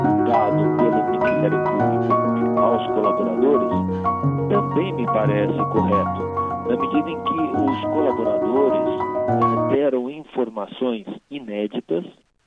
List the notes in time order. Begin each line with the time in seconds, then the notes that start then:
0.04 G#2 F#5
0.18 F#4
0.34 D#5 B5
0.50 D#3
0.64 F#4
0.78 D#5 B5
0.92 F#5
1.07 F#4
1.21 D#5 B5 F#6
1.27 D#7
1.36 D#3
1.52 F#4
1.65 D#5 B5
1.79 A#2 F#5
1.95 F#4
2.10 D#5 C#6
2.24 A#3
2.41 F#4
2.56 D#5 C#6
2.72 F#5
2.88 F#4
3.04 D#5 C#6
3.20 A#3
3.37 F#4
3.53 D#5 C#6
3.71 F#2 A#5
3.88 A#4
4.04 F5 C#6
4.23 C#3
4.38 A#4
4.54 F5 C#6
4.71 A#5
4.90 A#4
5.07 F5 C#6
5.24 C#3 D#4
5.41 A#4
5.59 F5 C#6
5.76 F#2 A#5
5.92 C#6
6.06 F5
6.20 A#4
6.37 C#6
6.51 F5
6.65 A#4
6.80 C#6
6.94 F5
7.10 A#4
7.26 C#6
7.38 F5
7.53 G#2 F#5
7.68 B5
7.83 D#4 D#5
7.98 F#4
8.10 B5
8.25 D#5
8.41 D#4 F#4
8.56 B5
8.69 D#4 D#5
8.86 F#4
9.00 B5
9.15 D#5
9.28 A#2 F#5
9.42 C#6
9.56 D#4 D#5
9.72 F#4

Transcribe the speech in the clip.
dado pelo Ministério Público aos colaboradores também me parece correto, na medida em que os colaboradores eh, deram informações inéditas